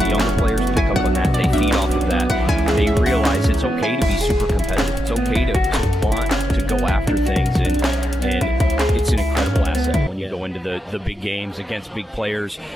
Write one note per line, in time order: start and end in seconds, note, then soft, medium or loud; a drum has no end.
0.00 0.37 F#1 loud
0.00 0.06 F#3 loud
0.00 0.08 A3 medium
0.00 0.02 C#4 medium
0.00 0.10 C#4 medium
0.00 0.04 E4 loud
0.00 0.17 E4 medium
0.00 0.12 E4 medium
0.00 0.94 A4 medium
0.00 0.93 E5 medium
0.00 0.94 F#5 medium
0.00 0.18 F#5 medium
0.00 0.94 C#6 medium
0.00 closed hi-hat medium
0.00 open hi-hat medium
0.05 0.69 F#3 medium
0.05 0.70 A3 medium
0.05 closed hi-hat medium
0.10 0.71 C#4 medium
0.10 0.72 E4 medium
0.10 closed hi-hat soft
0.15 closed hi-hat soft
0.19 0.56 C#4 medium
0.19 snare loud
0.19 clap medium
0.19 closed hi-hat medium
0.29 closed hi-hat medium
0.38 0.75 F#1 loud
0.38 kick medium
0.38 closed hi-hat medium
0.48 closed hi-hat medium
0.58 0.74 B3 medium
0.58 closed hi-hat medium
0.67 closed hi-hat medium
0.77 0.95 F#1 loud
0.77 0.93 E4 medium
0.77 0.95 G#5 medium
0.77 kick medium
0.77 closed hi-hat medium
0.94 1.23 B1 loud
0.94 1.41 F#3 loud
0.94 1.42 B3 loud
0.94 1.12 D4 loud
0.94 2.47 B4 medium
0.94 1.32 F#5 loud
0.94 2.47 F#5 medium
0.94 2.47 D6 medium
0.94 kick loud
0.94 closed hi-hat medium
0.98 1.43 D4 loud
0.98 1.44 F#4 loud
1.06 closed hi-hat medium
1.15 1.51 F#4 medium
1.15 closed hi-hat medium
1.25 1.43 B2 loud
1.25 kick medium
1.25 closed hi-hat medium
1.34 1.52 D5 medium
1.34 closed hi-hat medium
1.44 1.53 B2 loud
1.44 kick medium
1.44 closed hi-hat medium
1.50 2.27 B1 loud
1.50 1.82 F#3 medium
1.50 1.83 B3 medium
1.50 1.69 D4 medium
1.50 1.84 D4 medium
1.50 1.71 E5 medium
1.50 closed hi-hat medium
1.56 1.85 F#4 medium
1.56 closed hi-hat medium
1.63 closed hi-hat soft
1.68 closed hi-hat soft
1.72 2.08 C#4 medium
1.72 snare loud
1.72 clap medium
1.72 closed hi-hat medium
1.82 closed hi-hat medium
1.89 2.36 F#3 medium
1.89 2.37 B3 medium
1.89 2.38 D4 medium
1.89 closed hi-hat medium
1.95 2.39 F#4 medium
2.01 closed hi-hat medium
2.11 2.27 B3 medium
2.11 closed hi-hat medium
2.20 closed hi-hat medium
2.30 2.48 B1 loud
2.30 2.46 E4 medium
2.30 2.48 F#5 medium
2.30 kick medium
2.30 closed hi-hat medium
2.46 2.76 C#2 loud
2.46 2.70 E3 loud
2.46 2.71 G#3 medium
2.46 2.65 E4 loud
2.46 4.00 G#4 medium
2.46 4.00 C#5 medium
2.46 4.00 E5 medium
2.46 2.85 G#5 loud
2.46 4.00 C#6 medium
2.46 kick loud
2.46 closed hi-hat medium
2.50 2.72 C#4 medium
2.50 2.73 E4 loud
2.58 closed hi-hat medium
2.68 3.04 G#4 medium
2.68 snare loud
2.68 clap medium
2.68 closed hi-hat medium
2.74 2.96 C#2 loud
2.74 2.99 E3 medium
2.74 3.00 G#3 medium
2.74 kick medium
2.74 closed hi-hat medium
2.78 3.01 C#4 medium
2.78 3.02 E4 medium
2.87 3.05 E5 medium
2.87 closed hi-hat medium
2.97 3.36 C#2 loud
2.97 kick medium
2.97 closed hi-hat medium
3.04 3.11 E3 medium
3.04 3.13 G#3 medium
3.04 3.14 C#4 medium
3.04 3.22 E4 medium
3.04 3.24 F#5 medium
3.04 open hi-hat medium
3.09 3.75 E3 medium
3.09 3.15 E4 medium
3.14 3.76 G#3 medium
3.14 3.77 C#4 medium
3.14 3.78 E4 medium
3.25 3.61 C#4 medium
3.25 snare loud
3.25 clap medium
3.25 closed hi-hat medium
3.35 3.44 G#2 loud
3.35 closed hi-hat medium
3.44 3.63 C#2 loud
3.44 kick loud
3.44 closed hi-hat medium
3.54 closed hi-hat medium
3.63 3.80 B3 medium
3.82 3.99 E4 medium
3.82 4.01 G#5 medium
4.02 4.29 E1 loud
4.02 4.18 E4 loud
4.02 kick loud
4.02 closed hi-hat medium
4.02 crash medium
4.11 closed hi-hat medium
4.21 4.57 G#4 medium
4.21 closed hi-hat medium
4.30 4.49 E1 loud
4.30 kick medium
4.30 closed hi-hat medium
4.40 closed hi-hat medium
4.49 4.58 E1 loud
4.49 kick medium
4.49 closed hi-hat medium
4.59 4.99 E1 loud
4.59 4.75 E4 medium
4.59 closed hi-hat medium
4.64 closed hi-hat medium
4.69 closed hi-hat soft
4.73 closed hi-hat soft
4.78 5.14 C#4 medium
4.78 snare loud
4.78 clap medium
4.78 closed hi-hat medium
4.88 closed hi-hat medium
4.97 5.33 G#1 loud
4.97 closed hi-hat medium
5.07 closed hi-hat medium
5.16 5.32 B3 medium
5.16 closed hi-hat medium
5.26 closed hi-hat medium
5.35 5.54 E1 loud
5.35 5.51 E4 medium
5.35 kick medium
5.35 closed hi-hat medium
5.54 5.82 F#1 loud
5.54 5.71 F#4 loud
5.54 kick loud
5.54 closed hi-hat medium
5.64 closed hi-hat medium
5.73 6.10 A4 medium
5.73 snare loud
5.73 clap medium
5.73 closed hi-hat medium
5.83 6.02 F#2 loud
5.83 kick medium
5.83 closed hi-hat medium
5.93 closed hi-hat medium
6.02 6.48 F#1 loud
6.02 kick medium
6.02 closed hi-hat medium
6.12 6.28 E4 medium
6.12 closed hi-hat medium
6.12 open hi-hat medium
6.17 closed hi-hat medium
6.21 closed hi-hat soft
6.26 closed hi-hat soft
6.31 6.67 C#4 medium
6.31 snare loud
6.31 clap medium
6.31 closed hi-hat medium
6.41 closed hi-hat medium
6.50 6.87 F#1 loud
6.50 kick medium
6.50 closed hi-hat medium
6.60 closed hi-hat medium
6.69 6.85 B3 medium
6.69 closed hi-hat medium
6.79 closed hi-hat medium
6.88 7.07 F#1 loud
6.88 7.04 E4 medium
6.88 kick medium
6.88 closed hi-hat medium
7.07 7.35 B1 loud
7.07 7.24 D4 loud
7.07 kick loud
7.07 closed hi-hat medium
7.17 closed hi-hat medium
7.26 7.62 F#4 medium
7.26 closed hi-hat medium
7.36 7.54 B2 loud
7.36 kick medium
7.36 closed hi-hat medium
7.46 closed hi-hat medium
7.55 7.64 B2 loud
7.55 kick medium
7.55 closed hi-hat medium
7.65 8.38 B1 loud
7.65 7.81 D4 medium
7.65 closed hi-hat medium
7.70 closed hi-hat medium
7.74 closed hi-hat soft
7.79 closed hi-hat soft
7.84 8.20 C#4 medium
7.84 snare loud
7.84 clap medium
7.84 closed hi-hat medium
7.93 closed hi-hat medium
8.03 closed hi-hat medium
8.13 closed hi-hat medium
8.22 8.38 B3 medium
8.22 closed hi-hat medium
8.31 closed hi-hat medium
8.41 8.60 B1 loud
8.41 8.58 E4 medium
8.41 kick medium
8.41 closed hi-hat medium
8.60 8.88 C#2 loud
8.60 8.76 E4 medium
8.60 kick loud
8.60 closed hi-hat medium
8.70 closed hi-hat medium
8.79 9.15 G#4 medium
8.79 snare loud
8.79 clap medium
8.79 closed hi-hat medium
8.89 9.07 C#2 loud
8.89 kick medium
8.89 closed hi-hat medium
8.99 closed hi-hat medium
9.08 9.48 C#2 loud
9.08 kick medium
9.08 closed hi-hat medium
9.18 9.34 E4 medium
9.18 open hi-hat medium
9.36 9.72 C#4 medium
9.36 snare loud
9.36 clap medium
9.36 closed hi-hat medium
9.46 9.55 G#2 loud
9.46 closed hi-hat medium
9.56 9.86 C#2 loud
9.56 kick medium
9.56 closed hi-hat medium
9.65 closed hi-hat medium
9.75 9.91 B3 medium
9.75 closed hi-hat medium
9.84 9.94 D2 loud
9.84 closed hi-hat medium
9.94 10.07 C#3 loud
9.94 10.07 E4 medium
9.94 kick medium
9.94 closed hi-hat medium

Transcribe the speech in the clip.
the younger players pick up on that they feed off of that they realize it's okay to be super competitive it's okay mm-hmm. to, to want to go after things and and it's an incredible asset when you go into the, the big games against big players